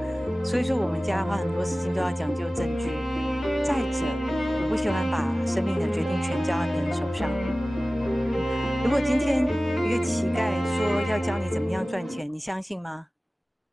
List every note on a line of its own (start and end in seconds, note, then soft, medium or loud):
0.00 0.24 C2 medium
0.00 0.27 C3 medium
0.00 0.29 A#3 medium
0.00 0.29 C4 medium
0.00 12.22 C4 medium
0.00 0.29 D#4 medium
0.00 0.29 G4 medium
0.00 0.27 A#4 medium
0.00 0.29 A#4 medium
0.00 12.22 C5 medium
0.25 2.55 F2 medium
0.25 2.57 F3 medium
0.25 0.54 A3 medium
0.55 0.83 C4 medium
0.84 1.12 D#4 medium
1.13 1.40 F4 medium
1.29 2.57 A4 medium
1.42 1.58 A4 medium
1.71 1.88 C4 medium
2.00 2.27 C4 medium
2.28 2.56 C4 medium
2.56 4.85 C2 medium
2.56 4.88 C3 medium
2.56 2.88 A#3 medium
2.56 2.85 A#3 medium
2.86 3.14 C4 medium
2.86 3.44 C4 medium
3.13 3.43 D#4 medium
3.13 5.80 A#4 medium
3.42 3.72 D4 medium
3.42 3.72 G4 medium
3.71 4.30 C4 loud
3.71 3.90 A#4 medium
4.02 4.30 A#3 medium
4.28 4.58 C4 medium
4.28 4.73 D#4 loud
4.60 4.87 D#4 medium
4.86 7.17 F2 medium
4.86 7.20 F3 medium
4.86 5.17 C4 loud
4.86 5.16 C4 medium
5.16 5.68 A#3 medium
5.16 5.45 D#4 medium
5.47 5.74 F4 medium
5.67 5.78 C4 medium
5.76 5.86 A#3 medium
5.76 6.03 G#4 medium
5.85 5.95 G#3 medium
5.92 6.03 A#3 medium
5.92 7.19 G#4 medium
6.02 6.33 C4 medium
6.02 6.21 C5 medium
6.31 6.61 C4 medium
6.31 6.90 D#4 medium
6.62 6.89 D#4 medium
6.91 7.18 F4 medium
7.18 9.47 C2 medium
7.18 9.50 C3 medium
7.18 7.50 G3 medium
7.18 7.47 A#3 medium
7.48 8.34 A#3 medium
7.48 7.75 C4 medium
7.67 9.50 A#4 medium
7.77 8.04 D#4 medium
8.06 8.33 G4 loud
8.33 8.91 C4 loud
8.33 8.51 A#4 medium
8.63 8.91 A#3 medium
8.90 9.19 C4 medium
8.90 9.34 D4 loud
9.21 9.49 D#4 medium
9.47 11.77 F2 medium
9.47 11.81 F3 medium
9.47 9.77 A3 loud
9.47 9.79 D#4 loud
9.77 10.06 C4 medium
9.77 10.07 F4 medium
10.06 10.36 A#3 medium
10.06 10.35 D#4 medium
10.33 11.51 C4 loud
10.33 10.64 F4 medium
10.33 11.81 A4 medium
10.64 10.81 A4 medium
10.93 11.21 C4 medium
11.22 11.39 F4 medium
11.52 11.68 A3 medium
11.80 12.22 C3 medium
11.80 12.08 A#3 medium
11.80 11.85 C5 medium
12.09 12.22 C4 medium
12.09 12.21 C6 medium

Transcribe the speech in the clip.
所以说我们家的话很多事情都要讲究证据。再者，我不喜欢把生命的决定权交到别人手上。嗯，如果今天一个乞丐说要教你怎么样赚钱，你相信吗？